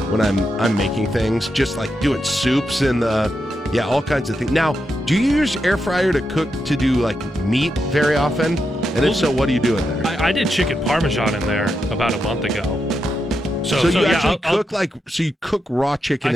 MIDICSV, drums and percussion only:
0, 0, Header, 1, 2, 480
1, 0, Start_track
1, 0, Tempo, 409556
1, 1409, Time_signature, 4, 2, 24, 8
1, 9572, Tempo, 405954
1, 16830, End_track
2, 0, Start_track
2, 0, Title_t, "Drums"
2, 270, Note_on_c, 9, 38, 104
2, 277, Note_on_c, 9, 51, 55
2, 278, Note_on_c, 9, 54, 58
2, 280, Note_on_c, 9, 36, 107
2, 388, Note_off_c, 9, 38, 0
2, 394, Note_off_c, 9, 51, 0
2, 396, Note_off_c, 9, 54, 0
2, 398, Note_off_c, 9, 36, 0
2, 438, Note_on_c, 9, 54, 83
2, 445, Note_on_c, 9, 51, 78
2, 446, Note_on_c, 9, 36, 116
2, 555, Note_off_c, 9, 54, 0
2, 562, Note_off_c, 9, 51, 0
2, 564, Note_off_c, 9, 36, 0
2, 747, Note_on_c, 9, 51, 53
2, 752, Note_on_c, 9, 38, 116
2, 764, Note_on_c, 9, 54, 61
2, 864, Note_off_c, 9, 51, 0
2, 869, Note_off_c, 9, 38, 0
2, 881, Note_off_c, 9, 54, 0
2, 915, Note_on_c, 9, 39, 96
2, 915, Note_on_c, 9, 54, 103
2, 932, Note_on_c, 9, 38, 63
2, 933, Note_on_c, 9, 36, 90
2, 1032, Note_off_c, 9, 39, 0
2, 1032, Note_off_c, 9, 54, 0
2, 1049, Note_off_c, 9, 38, 0
2, 1050, Note_off_c, 9, 36, 0
2, 1233, Note_on_c, 9, 54, 55
2, 1237, Note_on_c, 9, 45, 95
2, 1325, Note_on_c, 9, 43, 104
2, 1350, Note_off_c, 9, 54, 0
2, 1354, Note_off_c, 9, 45, 0
2, 1405, Note_on_c, 9, 36, 94
2, 1408, Note_on_c, 9, 42, 80
2, 1442, Note_off_c, 9, 43, 0
2, 1522, Note_off_c, 9, 36, 0
2, 1525, Note_off_c, 9, 42, 0
2, 1714, Note_on_c, 9, 42, 48
2, 1715, Note_on_c, 9, 37, 86
2, 1831, Note_off_c, 9, 42, 0
2, 1832, Note_off_c, 9, 37, 0
2, 1875, Note_on_c, 9, 42, 88
2, 1881, Note_on_c, 9, 36, 78
2, 1993, Note_off_c, 9, 42, 0
2, 1999, Note_off_c, 9, 36, 0
2, 2180, Note_on_c, 9, 37, 83
2, 2186, Note_on_c, 9, 42, 55
2, 2297, Note_off_c, 9, 37, 0
2, 2303, Note_off_c, 9, 42, 0
2, 2362, Note_on_c, 9, 36, 90
2, 2366, Note_on_c, 9, 42, 68
2, 2479, Note_off_c, 9, 36, 0
2, 2483, Note_off_c, 9, 42, 0
2, 2668, Note_on_c, 9, 42, 51
2, 2673, Note_on_c, 9, 37, 87
2, 2785, Note_off_c, 9, 42, 0
2, 2790, Note_off_c, 9, 37, 0
2, 2840, Note_on_c, 9, 42, 70
2, 2850, Note_on_c, 9, 36, 79
2, 2957, Note_off_c, 9, 42, 0
2, 2968, Note_off_c, 9, 36, 0
2, 3145, Note_on_c, 9, 42, 53
2, 3152, Note_on_c, 9, 37, 84
2, 3262, Note_off_c, 9, 42, 0
2, 3269, Note_off_c, 9, 37, 0
2, 3322, Note_on_c, 9, 42, 78
2, 3326, Note_on_c, 9, 36, 91
2, 3439, Note_off_c, 9, 42, 0
2, 3443, Note_off_c, 9, 36, 0
2, 3639, Note_on_c, 9, 42, 48
2, 3640, Note_on_c, 9, 37, 84
2, 3756, Note_off_c, 9, 42, 0
2, 3757, Note_off_c, 9, 37, 0
2, 3804, Note_on_c, 9, 42, 90
2, 3805, Note_on_c, 9, 36, 80
2, 3921, Note_off_c, 9, 42, 0
2, 3922, Note_off_c, 9, 36, 0
2, 4108, Note_on_c, 9, 37, 86
2, 4114, Note_on_c, 9, 42, 56
2, 4225, Note_off_c, 9, 37, 0
2, 4232, Note_off_c, 9, 42, 0
2, 4286, Note_on_c, 9, 36, 95
2, 4286, Note_on_c, 9, 42, 75
2, 4403, Note_off_c, 9, 36, 0
2, 4403, Note_off_c, 9, 42, 0
2, 4587, Note_on_c, 9, 42, 52
2, 4592, Note_on_c, 9, 37, 99
2, 4704, Note_off_c, 9, 42, 0
2, 4709, Note_off_c, 9, 37, 0
2, 4761, Note_on_c, 9, 42, 70
2, 4774, Note_on_c, 9, 36, 78
2, 4878, Note_off_c, 9, 42, 0
2, 4891, Note_off_c, 9, 36, 0
2, 5077, Note_on_c, 9, 42, 54
2, 5084, Note_on_c, 9, 37, 83
2, 5194, Note_off_c, 9, 42, 0
2, 5201, Note_off_c, 9, 37, 0
2, 5250, Note_on_c, 9, 42, 82
2, 5251, Note_on_c, 9, 36, 98
2, 5367, Note_off_c, 9, 42, 0
2, 5368, Note_off_c, 9, 36, 0
2, 5560, Note_on_c, 9, 42, 48
2, 5561, Note_on_c, 9, 37, 86
2, 5677, Note_off_c, 9, 42, 0
2, 5678, Note_off_c, 9, 37, 0
2, 5734, Note_on_c, 9, 36, 79
2, 5736, Note_on_c, 9, 42, 91
2, 5851, Note_off_c, 9, 36, 0
2, 5853, Note_off_c, 9, 42, 0
2, 6048, Note_on_c, 9, 37, 85
2, 6054, Note_on_c, 9, 42, 57
2, 6165, Note_off_c, 9, 37, 0
2, 6171, Note_off_c, 9, 42, 0
2, 6212, Note_on_c, 9, 36, 89
2, 6212, Note_on_c, 9, 42, 76
2, 6329, Note_off_c, 9, 36, 0
2, 6329, Note_off_c, 9, 42, 0
2, 6517, Note_on_c, 9, 42, 50
2, 6522, Note_on_c, 9, 37, 93
2, 6634, Note_off_c, 9, 42, 0
2, 6639, Note_off_c, 9, 37, 0
2, 6690, Note_on_c, 9, 42, 73
2, 6701, Note_on_c, 9, 36, 75
2, 6808, Note_off_c, 9, 42, 0
2, 6819, Note_off_c, 9, 36, 0
2, 7004, Note_on_c, 9, 42, 58
2, 7011, Note_on_c, 9, 37, 82
2, 7121, Note_off_c, 9, 42, 0
2, 7128, Note_off_c, 9, 37, 0
2, 7180, Note_on_c, 9, 36, 88
2, 7180, Note_on_c, 9, 42, 79
2, 7297, Note_off_c, 9, 36, 0
2, 7298, Note_off_c, 9, 42, 0
2, 7479, Note_on_c, 9, 42, 49
2, 7480, Note_on_c, 9, 37, 85
2, 7596, Note_off_c, 9, 42, 0
2, 7597, Note_off_c, 9, 37, 0
2, 7655, Note_on_c, 9, 42, 90
2, 7657, Note_on_c, 9, 36, 81
2, 7772, Note_off_c, 9, 42, 0
2, 7774, Note_off_c, 9, 36, 0
2, 7964, Note_on_c, 9, 37, 81
2, 7971, Note_on_c, 9, 36, 87
2, 7971, Note_on_c, 9, 42, 59
2, 8082, Note_off_c, 9, 37, 0
2, 8088, Note_off_c, 9, 36, 0
2, 8088, Note_off_c, 9, 42, 0
2, 8138, Note_on_c, 9, 36, 94
2, 8139, Note_on_c, 9, 42, 76
2, 8255, Note_off_c, 9, 36, 0
2, 8256, Note_off_c, 9, 42, 0
2, 8441, Note_on_c, 9, 42, 54
2, 8445, Note_on_c, 9, 37, 91
2, 8558, Note_off_c, 9, 42, 0
2, 8563, Note_off_c, 9, 37, 0
2, 8605, Note_on_c, 9, 42, 68
2, 8621, Note_on_c, 9, 36, 74
2, 8722, Note_off_c, 9, 42, 0
2, 8738, Note_off_c, 9, 36, 0
2, 8918, Note_on_c, 9, 42, 54
2, 8925, Note_on_c, 9, 37, 80
2, 9035, Note_off_c, 9, 42, 0
2, 9042, Note_off_c, 9, 37, 0
2, 9091, Note_on_c, 9, 54, 81
2, 9096, Note_on_c, 9, 36, 115
2, 9098, Note_on_c, 9, 49, 101
2, 9208, Note_off_c, 9, 54, 0
2, 9213, Note_off_c, 9, 36, 0
2, 9215, Note_off_c, 9, 49, 0
2, 9400, Note_on_c, 9, 51, 50
2, 9401, Note_on_c, 9, 38, 101
2, 9404, Note_on_c, 9, 54, 57
2, 9517, Note_off_c, 9, 51, 0
2, 9518, Note_off_c, 9, 38, 0
2, 9521, Note_off_c, 9, 54, 0
2, 9571, Note_on_c, 9, 51, 83
2, 9573, Note_on_c, 9, 36, 102
2, 9574, Note_on_c, 9, 39, 100
2, 9574, Note_on_c, 9, 54, 98
2, 9689, Note_off_c, 9, 51, 0
2, 9691, Note_off_c, 9, 36, 0
2, 9692, Note_off_c, 9, 39, 0
2, 9692, Note_off_c, 9, 54, 0
2, 9876, Note_on_c, 9, 38, 106
2, 9878, Note_on_c, 9, 54, 58
2, 9883, Note_on_c, 9, 51, 55
2, 9995, Note_off_c, 9, 38, 0
2, 9996, Note_off_c, 9, 54, 0
2, 10001, Note_off_c, 9, 51, 0
2, 10041, Note_on_c, 9, 54, 78
2, 10051, Note_on_c, 9, 36, 117
2, 10057, Note_on_c, 9, 51, 78
2, 10159, Note_off_c, 9, 54, 0
2, 10169, Note_off_c, 9, 36, 0
2, 10175, Note_off_c, 9, 51, 0
2, 10354, Note_on_c, 9, 51, 51
2, 10358, Note_on_c, 9, 54, 60
2, 10359, Note_on_c, 9, 38, 116
2, 10472, Note_off_c, 9, 51, 0
2, 10476, Note_off_c, 9, 54, 0
2, 10477, Note_off_c, 9, 38, 0
2, 10518, Note_on_c, 9, 39, 94
2, 10518, Note_on_c, 9, 54, 100
2, 10530, Note_on_c, 9, 51, 72
2, 10537, Note_on_c, 9, 36, 100
2, 10636, Note_off_c, 9, 39, 0
2, 10636, Note_off_c, 9, 54, 0
2, 10648, Note_off_c, 9, 51, 0
2, 10655, Note_off_c, 9, 36, 0
2, 10831, Note_on_c, 9, 51, 57
2, 10837, Note_on_c, 9, 38, 103
2, 10837, Note_on_c, 9, 54, 60
2, 10949, Note_off_c, 9, 51, 0
2, 10955, Note_off_c, 9, 54, 0
2, 10956, Note_off_c, 9, 38, 0
2, 10996, Note_on_c, 9, 54, 79
2, 11008, Note_on_c, 9, 36, 119
2, 11008, Note_on_c, 9, 51, 80
2, 11115, Note_off_c, 9, 54, 0
2, 11126, Note_off_c, 9, 36, 0
2, 11127, Note_off_c, 9, 51, 0
2, 11308, Note_on_c, 9, 51, 49
2, 11309, Note_on_c, 9, 38, 107
2, 11312, Note_on_c, 9, 54, 55
2, 11426, Note_off_c, 9, 51, 0
2, 11427, Note_off_c, 9, 38, 0
2, 11430, Note_off_c, 9, 54, 0
2, 11484, Note_on_c, 9, 39, 109
2, 11484, Note_on_c, 9, 54, 107
2, 11485, Note_on_c, 9, 51, 86
2, 11488, Note_on_c, 9, 36, 95
2, 11602, Note_off_c, 9, 39, 0
2, 11602, Note_off_c, 9, 54, 0
2, 11604, Note_off_c, 9, 51, 0
2, 11606, Note_off_c, 9, 36, 0
2, 11790, Note_on_c, 9, 38, 106
2, 11796, Note_on_c, 9, 51, 60
2, 11798, Note_on_c, 9, 54, 60
2, 11908, Note_off_c, 9, 38, 0
2, 11914, Note_off_c, 9, 51, 0
2, 11917, Note_off_c, 9, 54, 0
2, 11960, Note_on_c, 9, 54, 85
2, 11964, Note_on_c, 9, 51, 78
2, 11969, Note_on_c, 9, 36, 109
2, 12078, Note_off_c, 9, 54, 0
2, 12082, Note_off_c, 9, 51, 0
2, 12087, Note_off_c, 9, 36, 0
2, 12268, Note_on_c, 9, 51, 50
2, 12273, Note_on_c, 9, 38, 123
2, 12288, Note_on_c, 9, 54, 63
2, 12386, Note_off_c, 9, 51, 0
2, 12391, Note_off_c, 9, 38, 0
2, 12406, Note_off_c, 9, 54, 0
2, 12440, Note_on_c, 9, 51, 71
2, 12453, Note_on_c, 9, 39, 100
2, 12453, Note_on_c, 9, 54, 100
2, 12455, Note_on_c, 9, 36, 95
2, 12558, Note_off_c, 9, 51, 0
2, 12571, Note_off_c, 9, 39, 0
2, 12571, Note_off_c, 9, 54, 0
2, 12574, Note_off_c, 9, 36, 0
2, 12753, Note_on_c, 9, 51, 56
2, 12760, Note_on_c, 9, 38, 107
2, 12770, Note_on_c, 9, 54, 60
2, 12872, Note_off_c, 9, 51, 0
2, 12879, Note_off_c, 9, 38, 0
2, 12889, Note_off_c, 9, 54, 0
2, 12921, Note_on_c, 9, 51, 80
2, 12930, Note_on_c, 9, 36, 114
2, 12936, Note_on_c, 9, 54, 80
2, 13039, Note_off_c, 9, 51, 0
2, 13048, Note_off_c, 9, 36, 0
2, 13054, Note_off_c, 9, 54, 0
2, 13232, Note_on_c, 9, 51, 51
2, 13233, Note_on_c, 9, 38, 106
2, 13249, Note_on_c, 9, 54, 55
2, 13350, Note_off_c, 9, 51, 0
2, 13351, Note_off_c, 9, 38, 0
2, 13367, Note_off_c, 9, 54, 0
2, 13401, Note_on_c, 9, 51, 89
2, 13412, Note_on_c, 9, 36, 97
2, 13424, Note_on_c, 9, 39, 112
2, 13424, Note_on_c, 9, 54, 103
2, 13519, Note_off_c, 9, 51, 0
2, 13530, Note_off_c, 9, 36, 0
2, 13542, Note_off_c, 9, 39, 0
2, 13542, Note_off_c, 9, 54, 0
2, 13714, Note_on_c, 9, 38, 105
2, 13720, Note_on_c, 9, 51, 59
2, 13733, Note_on_c, 9, 54, 58
2, 13832, Note_off_c, 9, 38, 0
2, 13838, Note_off_c, 9, 51, 0
2, 13851, Note_off_c, 9, 54, 0
2, 13896, Note_on_c, 9, 54, 81
2, 13898, Note_on_c, 9, 36, 107
2, 13900, Note_on_c, 9, 51, 78
2, 14014, Note_off_c, 9, 54, 0
2, 14016, Note_off_c, 9, 36, 0
2, 14019, Note_off_c, 9, 51, 0
2, 14207, Note_on_c, 9, 51, 51
2, 14209, Note_on_c, 9, 54, 60
2, 14212, Note_on_c, 9, 38, 119
2, 14326, Note_off_c, 9, 51, 0
2, 14328, Note_off_c, 9, 54, 0
2, 14331, Note_off_c, 9, 38, 0
2, 14365, Note_on_c, 9, 39, 99
2, 14365, Note_on_c, 9, 54, 100
2, 14377, Note_on_c, 9, 51, 75
2, 14387, Note_on_c, 9, 36, 97
2, 14484, Note_off_c, 9, 39, 0
2, 14484, Note_off_c, 9, 54, 0
2, 14496, Note_off_c, 9, 51, 0
2, 14505, Note_off_c, 9, 36, 0
2, 14683, Note_on_c, 9, 51, 56
2, 14685, Note_on_c, 9, 54, 56
2, 14690, Note_on_c, 9, 38, 102
2, 14802, Note_off_c, 9, 51, 0
2, 14803, Note_off_c, 9, 54, 0
2, 14809, Note_off_c, 9, 38, 0
2, 14854, Note_on_c, 9, 54, 82
2, 14860, Note_on_c, 9, 36, 114
2, 14867, Note_on_c, 9, 51, 84
2, 14972, Note_off_c, 9, 54, 0
2, 14978, Note_off_c, 9, 36, 0
2, 14985, Note_off_c, 9, 51, 0
2, 15166, Note_on_c, 9, 54, 60
2, 15170, Note_on_c, 9, 51, 50
2, 15171, Note_on_c, 9, 38, 102
2, 15284, Note_off_c, 9, 54, 0
2, 15288, Note_off_c, 9, 51, 0
2, 15289, Note_off_c, 9, 38, 0
2, 15336, Note_on_c, 9, 39, 107
2, 15336, Note_on_c, 9, 54, 102
2, 15341, Note_on_c, 9, 36, 95
2, 15344, Note_on_c, 9, 51, 87
2, 15454, Note_off_c, 9, 39, 0
2, 15454, Note_off_c, 9, 54, 0
2, 15459, Note_off_c, 9, 36, 0
2, 15462, Note_off_c, 9, 51, 0
2, 15645, Note_on_c, 9, 54, 58
2, 15653, Note_on_c, 9, 38, 105
2, 15654, Note_on_c, 9, 36, 110
2, 15659, Note_on_c, 9, 51, 54
2, 15763, Note_off_c, 9, 54, 0
2, 15771, Note_off_c, 9, 38, 0
2, 15772, Note_off_c, 9, 36, 0
2, 15777, Note_off_c, 9, 51, 0
2, 15801, Note_on_c, 9, 54, 80
2, 15819, Note_on_c, 9, 36, 116
2, 15824, Note_on_c, 9, 51, 74
2, 15920, Note_off_c, 9, 54, 0
2, 15938, Note_off_c, 9, 36, 0
2, 15942, Note_off_c, 9, 51, 0
2, 16126, Note_on_c, 9, 51, 50
2, 16128, Note_on_c, 9, 54, 58
2, 16131, Note_on_c, 9, 38, 115
2, 16245, Note_off_c, 9, 51, 0
2, 16246, Note_off_c, 9, 54, 0
2, 16250, Note_off_c, 9, 38, 0
2, 16288, Note_on_c, 9, 39, 99
2, 16288, Note_on_c, 9, 54, 99
2, 16292, Note_on_c, 9, 51, 70
2, 16304, Note_on_c, 9, 36, 96
2, 16406, Note_off_c, 9, 39, 0
2, 16406, Note_off_c, 9, 54, 0
2, 16410, Note_off_c, 9, 51, 0
2, 16422, Note_off_c, 9, 36, 0
2, 16601, Note_on_c, 9, 54, 59
2, 16605, Note_on_c, 9, 51, 56
2, 16612, Note_on_c, 9, 38, 101
2, 16720, Note_off_c, 9, 54, 0
2, 16723, Note_off_c, 9, 51, 0
2, 16730, Note_off_c, 9, 38, 0
2, 16771, Note_on_c, 9, 51, 79
2, 16772, Note_on_c, 9, 54, 81
2, 16777, Note_on_c, 9, 36, 112
2, 16830, Note_off_c, 9, 36, 0
2, 16830, Note_off_c, 9, 51, 0
2, 16830, Note_off_c, 9, 54, 0
2, 16830, End_track
0, 0, End_of_file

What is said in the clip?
When I'm I'm making things, just like doing soups and the yeah, all kinds of things. Now, do you use air fryer to cook to do like meat very often? And Well, if so, what do you do in there? I, I did chicken parmesan in there about a month ago. So, So, so, you yeah, actually I'll- I'll- cook like so you cook raw chicken